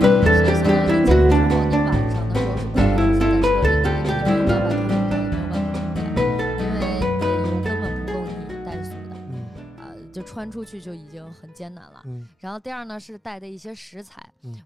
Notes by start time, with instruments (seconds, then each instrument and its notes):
Already playing: upright bass A1, nylon-string guitar A2, grand piano C4 G4 B4 D5
0.01 nylon-string guitar G3 C4 D4, hollow-body jazz guitar B4, kick, cross-stick, snare
0.22 upright bass E2, nylon-string guitar E3, kick, snare
0.26 hollow-body jazz guitar A4
0.44 hollow-body jazz guitar G4, snare
0.64 nylon-string guitar G3 C4 D4, cross-stick, snare
0.69 hollow-body jazz guitar G4
0.86 hollow-body jazz guitar E4, kick, snare
1.04 upright bass D2, nylon-string guitar D3 C4 F#4 B4, grand piano C4 F#4, kick, snare
1.08 hollow-body jazz guitar F#4, grand piano B4 E5
1.29 hollow-body jazz guitar D4, snare
1.50 nylon-string guitar C4 F#4 B4, cross-stick, snare
1.71 hollow-body jazz guitar D4, kick, snare
1.92 upright bass A1, nylon-string guitar A2, kick, snare
2.14 snare
2.34 nylon-string guitar C4 F#4 B4, cross-stick, snare
2.56 kick, snare
2.74 upright bass G1, nylon-string guitar G3 C4 F4 A4, grand piano C4 G4, hollow-body jazz guitar D4, kick, cross-stick, snare
2.79 grand piano A4 F5
2.98 hollow-body jazz guitar E4, snare
3.20 nylon-string guitar C4 F4 A4, hollow-body jazz guitar E4, snare
3.41 hollow-body jazz guitar B4, kick, cross-stick, snare
3.62 upright bass D2, nylon-string guitar D3, hollow-body jazz guitar A4, kick, snare
3.84 nylon-string guitar C4 F4 A4, hollow-body jazz guitar G4, snare
4.05 hollow-body jazz guitar G4, cross-stick, snare
4.25 nylon-string guitar G3 C4 D4, hollow-body jazz guitar E4, kick, snare
4.44 upright bass A1, nylon-string guitar A2, grand piano C4 G4 B4, kick, snare
4.49 hollow-body jazz guitar F4, grand piano D5
4.69 hollow-body jazz guitar D4, snare
4.89 nylon-string guitar G3 C4 D4, cross-stick, snare
5.11 hollow-body jazz guitar D4, kick, snare
5.32 upright bass E2, nylon-string guitar E3, kick, snare
5.53 nylon-string guitar G3 C4 D4, snare
5.74 cross-stick, snare
5.95 nylon-string guitar F#3 A3 D#4, kick, snare
6.14 upright bass B1, nylon-string guitar B2, grand piano A3 D#4, hollow-body jazz guitar B4, kick, cross-stick, snare
6.18 grand piano B4 F#5
6.38 hollow-body jazz guitar A4, snare
6.58 nylon-string guitar F#3 A3 D#4, snare
6.80 hollow-body jazz guitar C#5, kick, cross-stick, snare
7.00 nylon-string guitar F#2, upright bass F#2, hollow-body jazz guitar B4, kick, snare
7.19 nylon-string guitar F#3 A3 D#4, hollow-body jazz guitar B4, snare
7.44 cross-stick, snare
7.63 nylon-string guitar F#3 A3 D#4, hollow-body jazz guitar A4, kick, snare
7.84 upright bass B1, nylon-string guitar B2 F#3 A3 D#4, kick, snare
8.07 hollow-body jazz guitar G#4, snare
8.26 nylon-string guitar F#3 A3 D#4, cross-stick, snare
8.49 hollow-body jazz guitar F#4, kick, snare
8.69 nylon-string guitar F#2, upright bass F#2, hollow-body jazz guitar F#4, kick, snare
8.90 nylon-string guitar F#3 A3 D#4, snare
9.13 cross-stick, snare
9.32 nylon-string guitar E3 G#3 D4, kick, snare
9.52 upright bass B1, nylon-string guitar B2, grand piano D4 G#4 B4, kick, cross-stick, snare
9.58 hollow-body jazz guitar D4, grand piano E5
9.77 hollow-body jazz guitar E4, snare
9.98 snare
10.19 nylon-string guitar E3 G#3 D4, hollow-body jazz guitar B4, kick, cross-stick, snare
10.39 upright bass B1, nylon-string guitar B2, kick, snare
10.61 hollow-body jazz guitar A4, snare
10.81 nylon-string guitar E3 G#3 D4, cross-stick, snare
10.86 hollow-body jazz guitar G#4
11.03 kick, snare
11.08 hollow-body jazz guitar G#4
11.21 upright bass A1, nylon-string guitar A2 G3 C4 E4, grand piano C4 G4, kick, snare
11.25 grand piano A4 E5, hollow-body jazz guitar A4
11.45 hollow-body jazz guitar B4, snare
11.65 nylon-string guitar G3 C4 E4, cross-stick, snare
11.88 hollow-body jazz guitar A4, kick, snare
12.08 upright bass E2, nylon-string guitar E3, kick, snare
12.30 snare
12.51 nylon-string guitar G3 C4 E4, high tom
12.65 mid tom
12.79 kick